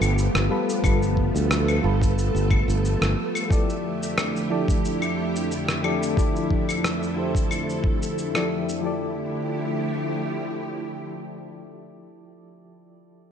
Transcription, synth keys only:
0.00 0.50 G3 medium
0.00 0.50 F4 medium
0.00 0.51 A4 medium
0.00 0.51 B4 medium
0.50 0.80 G3 medium
0.50 0.80 F4 medium
0.50 0.80 A4 medium
0.50 0.80 B4 medium
0.82 1.79 G3 medium
0.82 1.80 F4 medium
0.82 1.80 A4 medium
0.82 1.81 B4 medium
1.82 3.46 G3 medium
1.82 3.46 F4 medium
1.82 3.47 A4 medium
1.82 3.47 B4 medium
3.49 4.46 F3 medium
3.49 4.46 E4 medium
3.49 4.47 G4 medium
3.49 4.47 A4 medium
3.49 4.48 D5 medium
4.50 4.66 F3 medium
4.50 4.66 E4 medium
4.50 4.66 G4 medium
4.50 4.66 A4 medium
4.50 4.66 D5 medium
5.83 6.13 F3 medium
5.83 6.13 E4 medium
5.83 6.13 G4 medium
5.83 6.14 A4 medium
5.83 6.14 D5 loud
6.15 7.12 F3 medium
6.15 7.13 E4 medium
6.15 7.13 G4 medium
6.15 7.14 A4 medium
6.15 7.14 D5 medium
7.15 8.30 F3 medium
7.15 8.31 E4 medium
7.15 8.31 G4 medium
7.15 8.32 A4 medium
7.15 8.32 C5 medium
8.34 8.80 F3 medium
8.34 8.80 E4 medium
8.34 8.80 G4 medium
8.34 8.80 A4 medium
8.34 8.80 D5 medium
8.81 12.71 F3 medium
8.81 12.73 E4 medium
8.81 12.74 G4 medium
8.81 12.75 A4 medium
8.86 12.77 D5 medium

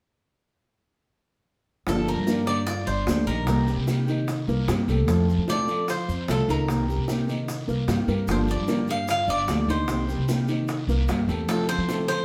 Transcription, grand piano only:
1.88 2.20 F3 medium
1.88 2.21 F4 medium
2.28 2.61 A#3 medium
2.28 2.61 A#4 medium
2.68 2.84 F4 medium
2.68 2.85 F5 medium
2.88 3.21 D4 medium
2.88 3.21 D5 medium
3.28 3.61 D#3 medium
3.28 3.61 D#4 medium
3.68 4.01 G3 medium
3.68 4.01 G4 medium
4.08 4.41 D#3 medium
4.08 4.41 D#4 medium
4.48 4.81 A#3 medium
4.48 4.81 A#4 medium
4.88 5.05 A3 medium
4.88 5.05 A4 medium
5.09 5.42 F3 medium
5.09 5.42 F4 medium
5.49 5.81 A3 medium
5.49 5.82 A4 medium
5.89 6.05 F4 medium
5.89 6.05 F5 medium
6.08 6.41 C4 medium
6.08 6.41 C5 medium
6.48 6.81 D#3 medium
6.48 6.81 D#4 medium
6.88 7.21 G3 medium
6.88 7.21 G4 medium
7.28 7.61 D#3 medium
7.28 7.61 D#4 medium
7.67 8.01 A#3 medium
7.67 8.01 A#4 medium
8.08 8.24 A#3 medium
8.08 8.25 A#4 medium
8.28 8.61 F3 medium
8.28 8.61 F4 medium
8.68 9.01 A#3 medium
8.68 9.02 A#4 medium
9.08 9.25 F4 medium
9.08 9.25 F5 medium
9.28 9.61 D4 medium
9.28 9.61 D5 medium
9.68 10.01 D#3 medium
9.68 10.01 D#4 medium
10.09 10.41 G3 medium
10.09 10.42 G4 medium
10.48 10.81 D#3 medium
10.48 10.81 D#4 medium
10.89 11.21 A#3 medium
10.89 11.22 A#4 medium
11.28 11.45 A3 medium
11.28 11.45 A4 medium
11.48 11.81 F3 medium
11.48 11.81 F4 medium
11.88 12.21 A3 medium
11.88 12.21 A4 medium

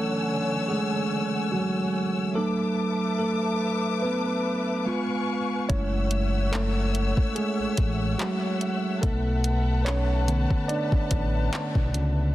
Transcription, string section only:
0.00 2.33 D3 medium
0.00 2.33 C#5 medium
0.00 2.32 F#5 medium
0.00 2.33 G#5 medium
0.00 2.33 E6 medium
2.36 5.66 B4 medium
2.36 4.84 E5 medium
2.36 4.84 A5 medium
2.36 4.84 D6 medium
4.86 5.69 F5 medium
4.86 5.69 G#5 medium
4.86 5.69 C#6 medium
5.69 8.99 C#5 medium
5.69 12.32 E5 medium
5.69 12.32 F#5 medium
5.69 8.99 E6 medium
9.03 12.33 B4 medium
9.03 12.33 A5 medium

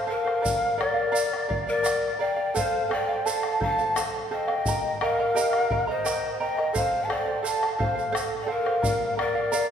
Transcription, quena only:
0.10 0.76 F5 loud
0.81 1.65 D5 loud
1.70 2.18 D5 loud
2.22 2.57 G5 loud
2.56 2.93 F5 loud
2.92 3.27 G5 loud
3.26 3.61 A5 loud
3.62 3.67 A#5 loud
3.66 4.03 A5 loud
4.32 4.98 G5 loud
5.02 5.85 F5 loud
5.89 6.38 D#5 loud
6.42 6.74 G5 medium
6.76 7.06 F5 loud
7.04 7.13 A5 medium
7.11 7.46 G5 medium
7.46 7.78 A5 loud
7.80 8.21 F5 medium
8.44 8.52 G5 medium
8.50 9.18 F5 loud
9.18 9.71 D5 loud

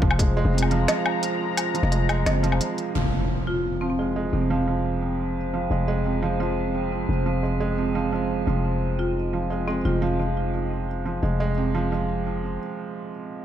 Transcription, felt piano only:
0.00 0.54 C3 loud
0.00 0.02 F3 loud
0.00 0.17 F3 medium
0.00 0.19 G#3 loud
0.19 0.35 G#3 medium
0.37 0.46 G#3 loud
0.54 0.69 C3 loud
0.71 0.87 F3 loud
0.88 1.56 F3 medium
1.74 1.90 F3 medium
1.92 2.07 G#3 medium
2.09 2.19 G#3 loud
2.26 2.42 C3 loud
2.43 2.59 F3 loud
2.61 2.94 F3 medium
2.95 3.62 F3 medium
3.82 3.97 F3 medium
3.99 4.14 G#3 medium
4.16 4.26 G#3 medium
4.33 4.49 C3 medium
4.50 4.66 F3 medium
4.67 5.35 F3 medium
5.54 5.69 F3 medium
5.71 5.86 G#3 medium
5.88 5.98 G#3 medium
6.05 6.21 C3 medium
6.23 6.38 F3 medium
6.40 7.07 F3 medium
7.26 7.42 F3 medium
7.43 7.59 G#3 medium
7.60 7.70 G#3 medium
7.78 7.93 C3 medium
7.95 8.11 F3 medium
8.12 8.45 F3 medium
8.47 9.14 F3 medium
9.33 9.49 F3 medium
9.50 9.66 G#3 medium
9.68 9.77 G#3 medium
9.85 10.00 C3 medium
10.02 10.18 F3 medium
10.19 10.87 F3 medium
11.06 11.21 F3 medium
11.23 11.38 G#3 medium
11.40 11.50 G#3 medium
11.57 11.73 C3 medium
11.75 11.90 F3 medium
11.92 12.59 F3 medium

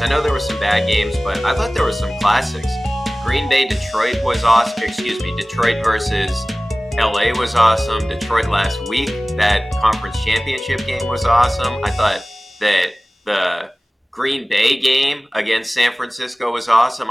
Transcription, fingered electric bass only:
0.07 0.24 C#2 loud
0.28 0.46 C#2 loud
0.50 0.68 C#2 loud
0.72 0.89 F2 medium
0.93 1.10 C#2 loud
1.14 1.31 C#2 loud
1.36 1.53 C#2 loud
1.56 1.74 C#2 medium
1.78 1.96 B1 loud
2.00 2.17 B1 loud
2.21 2.38 B1 loud
2.42 2.59 D#2 loud
2.64 2.81 B1 loud
2.85 3.03 B1 loud
3.06 3.24 B1 loud
3.28 3.45 F#1 loud
3.70 3.85 F#1 loud
4.13 4.28 F#1 loud
4.35 4.49 B1 medium
5.20 5.38 A1 loud
5.53 5.62 A1 medium
5.63 5.81 A1 loud
5.85 6.03 C#2 medium
6.06 6.24 A1 medium
6.28 6.45 B1 medium
6.50 6.67 A1 medium
6.71 6.92 B1 medium
6.92 7.10 C#2 loud
7.25 7.33 C#2 medium
7.35 7.57 C#2 medium
7.57 7.75 F2 medium
7.78 8.00 C#2 medium
8.00 8.18 D#2 medium
8.21 8.39 C#2 medium
8.43 8.61 A1 medium
8.64 8.82 B1 loud
8.97 9.06 B1 loud
9.07 9.25 B1 loud
9.29 9.46 D#2 medium
9.50 9.68 B1 medium
9.72 9.90 C#2 medium
9.93 10.11 B1 medium
10.14 10.50 F#1 loud
10.68 10.77 F#1 loud
10.79 10.97 F#1 medium
11.00 11.18 F#1 medium
11.22 11.40 F#1 loud
11.43 11.65 E1 loud
11.65 11.82 F#1 loud
11.86 12.06 F#1 medium

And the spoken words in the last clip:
I know there were some bad games, but I thought there were some classics. Green Bay, Detroit was awesome. Excuse me, Detroit versus LA was awesome. Detroit last week, that conference championship game was awesome. I thought that the Green Bay game against San Francisco was awesome.